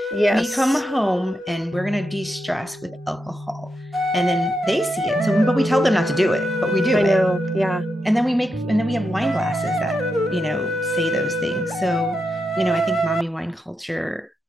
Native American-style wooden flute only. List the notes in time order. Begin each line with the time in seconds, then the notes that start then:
Already playing: B4
3.93 F#5
4.63 E5
4.78 E5
4.96 F#5
5.09 D5
5.20 E5
5.30 D5
5.43 B4
5.57 A4
5.70 A4
5.86 B4
9.23 E5
9.39 F#5
9.53 E5
9.67 F#5
9.78 E5
9.87 E5
9.91 D5
10.00 B4
10.13 A4
10.27 B4
11.71 F#5 A5
12.13 E5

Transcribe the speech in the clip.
Yes. We come home and we're gonna de-stress with alcohol. And then they see it. So, but we tell them not to do it, but we do I it. know. Yeah. And then we make, and then we have wine glasses that you know, say those things. So, you know, I think mommy wine culture